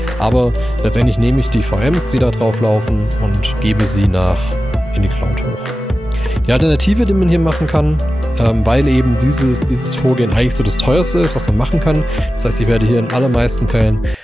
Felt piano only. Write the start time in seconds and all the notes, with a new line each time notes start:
0.08 C5
0.54 D5
0.79 C5
1.01 E5
1.71 C5
1.94 B4
2.18 A4
2.42 B4
2.64 C5
2.87 C5
3.57 B4
3.80 C5
4.28 D5
4.51 C5
4.74 E5
5.44 C5
5.67 B4
5.90 A4
6.60 C5
7.29 B4
7.53 C5
7.99 D5
8.23 C5
8.46 E5
9.15 C5
9.39 B4
9.62 A4
9.85 B4
10.08 C5
10.32 C5
11.02 B4
11.25 C5
11.72 D5
11.95 C5
12.18 E5
12.88 C5
13.10 B4
13.34 A4
14.04 C5